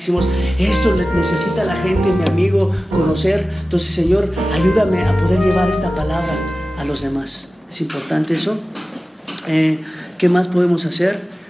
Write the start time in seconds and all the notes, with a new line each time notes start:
0.17 C2 G3 C4 F4 A#4, open hi-hat
0.66 D#3 C5, closed hi-hat
0.97 D3 A#4, kick, ride
1.14 D#2 A#3 D4 G4 C5
1.46 snare
1.63 A#2 F4, cross-stick, snare, closed hi-hat
1.95 G2 A#2 G3 C4 F4 G4 A#4, kick
2.11 G2, open hi-hat
2.60 closed hi-hat
2.76 F2
2.91 B1 G3 C4 F4 A#4, open hi-hat
3.08 D#2, open hi-hat
3.57 cross-stick, closed hi-hat
4.05 C2, open hi-hat
4.37 A#3 D#4 A4 D5
4.54 D#3 C5, closed hi-hat
4.70 F2
4.86 G2 D3 A#4, open hi-hat
5.02 G1, open hi-hat
5.34 G3 D#5
5.51 cross-stick, closed hi-hat
5.82 D3 A#4
5.99 C2 D#3 C5, open hi-hat
6.31 A3 D4 G4 C5
6.47 closed hi-hat
6.95 G1, open hi-hat
7.44 A3 D4 G4 C5
7.61 snare
7.75 B1, snare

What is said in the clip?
hicimos, esto necesita la gente, mi amigo, conocer. Entonces, Señor, ayúdame a poder llevar esta palabra a los demás. Es importante eso. Eh, ¿Qué más podemos hacer?